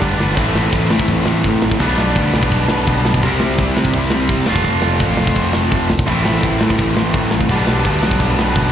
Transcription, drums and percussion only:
0.02 kick, snare
0.20 snare
0.37 kick, crash
0.55 snare
0.72 kick, crash
0.90 snare
0.99 kick
1.08 kick, crash
1.26 snare
1.44 kick, crash
1.62 snare
1.71 kick
1.79 kick, crash
1.98 snare
2.16 kick, crash
2.34 snare
2.43 kick
2.51 kick, crash
2.68 snare
2.87 kick, crash
3.05 snare
3.14 kick
3.23 kick, crash
3.40 snare
3.58 kick, crash
3.77 snare
3.85 kick
3.92 kick, crash
4.10 snare
4.29 kick, crash
4.46 snare
4.56 kick
4.63 kick, crash
4.82 snare
4.99 kick, crash
5.17 snare
5.27 kick
5.35 kick, crash
5.53 snare
5.71 kick, crash
5.90 snare
5.99 kick
6.07 kick, crash
6.25 snare
6.43 kick, crash
6.61 snare
6.70 kick
6.78 kick, crash
6.97 snare
7.14 kick, crash
7.31 snare
7.41 kick
7.49 kick, crash
7.67 snare
7.85 kick, crash
8.03 snare
8.11 kick
8.20 kick, crash
8.39 snare
8.55 kick, crash

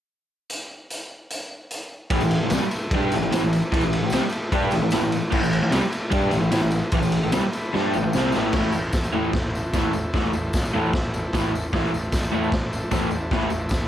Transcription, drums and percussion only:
0.50 closed hi-hat
0.90 closed hi-hat
1.30 closed hi-hat
1.71 closed hi-hat
2.10 kick, ride, tambourine
2.21 tambourine
2.31 ride
2.50 snare, ride, tambourine
2.71 ride, tambourine
2.91 kick, ride
3.02 tambourine
3.12 ride, tambourine
3.23 tambourine
3.32 snare, ride, tambourine
3.53 ride, tambourine
3.62 tambourine
3.72 kick, ride, tambourine
3.81 tambourine
3.93 ride
4.10 snare, ride, tambourine
4.29 ride, tambourine
4.52 kick, ride
4.61 tambourine
4.71 ride, tambourine
4.91 snare, ride, tambourine
5.12 ride, tambourine
5.22 tambourine
5.32 kick, crash
5.43 tambourine
5.53 ride
5.72 snare, ride, tambourine
5.92 ride, tambourine
6.11 kick, ride
6.22 tambourine
6.31 ride, tambourine
6.43 tambourine
6.51 snare, ride, tambourine
6.71 ride, tambourine
6.82 tambourine
6.92 kick, ride, tambourine
7.03 tambourine
7.12 ride, tambourine
7.23 tambourine
7.32 snare, ride, tambourine
7.53 ride, tambourine
7.74 snare, tambourine
7.94 tambourine
8.13 snare, tambourine
8.23 tambourine
8.32 snare, tambourine
8.52 kick, snare, floor tom, crash, tambourine
8.72 floor tom, tambourine
8.84 tambourine
8.93 kick, snare, floor tom, tambourine
9.04 tambourine
9.14 floor tom
9.24 tambourine
9.33 kick, snare, floor tom
9.53 floor tom, tambourine
9.73 kick, snare, floor tom, tambourine
9.93 floor tom, tambourine
10.13 kick, snare, floor tom, tambourine
10.25 tambourine
10.33 floor tom, tambourine
10.53 kick, snare, floor tom, tambourine
10.65 tambourine
10.75 floor tom
10.85 tambourine
10.93 kick, snare, floor tom
11.13 floor tom, tambourine
11.33 kick, snare, floor tom, tambourine
11.54 floor tom, tambourine
11.73 kick, snare, floor tom, tambourine
11.86 tambourine
11.93 floor tom, tambourine
12.04 tambourine
12.12 kick, snare, floor tom, tambourine
12.23 tambourine
12.32 floor tom
12.44 tambourine
12.52 kick, snare, floor tom
12.72 floor tom, tambourine
12.91 kick, snare, floor tom, tambourine
13.11 floor tom, tambourine
13.31 kick, snare, floor tom, tambourine
13.42 tambourine
13.50 floor tom, tambourine
13.61 tambourine
13.69 kick, snare, floor tom, tambourine

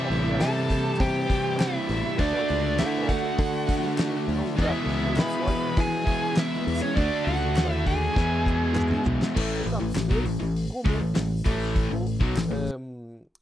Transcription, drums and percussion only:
0.11 open hi-hat
0.41 snare, clap, open hi-hat
0.70 kick, open hi-hat
1.00 kick, open hi-hat
1.30 kick, open hi-hat
1.60 snare, clap, open hi-hat
1.89 open hi-hat
2.19 kick, open hi-hat
2.48 open hi-hat
2.78 snare, clap, open hi-hat
3.09 kick, open hi-hat
3.38 kick, open hi-hat
3.69 kick, open hi-hat
3.98 snare, clap, open hi-hat
4.29 open hi-hat
4.45 snare
4.58 kick, open hi-hat
4.89 open hi-hat
5.16 snare, clap, open hi-hat
5.47 kick, open hi-hat
5.77 kick, open hi-hat
6.07 kick, open hi-hat
6.36 snare, clap, open hi-hat
6.68 open hi-hat
6.97 kick, open hi-hat
7.27 open hi-hat
7.56 snare, clap, open hi-hat
7.86 kick, open hi-hat
8.16 kick, snare
8.46 kick
8.75 clap, mid tom
8.91 mid tom
9.06 floor tom
9.22 snare
9.36 kick, crash
9.67 open hi-hat
9.95 snare, clap, open hi-hat
10.11 kick
10.26 open hi-hat
10.56 open hi-hat
10.85 kick, open hi-hat
11.16 snare, clap, open hi-hat
11.46 kick, open hi-hat
11.76 kick, open hi-hat
12.07 open hi-hat
12.21 kick
12.36 snare, clap, open hi-hat
12.67 open hi-hat

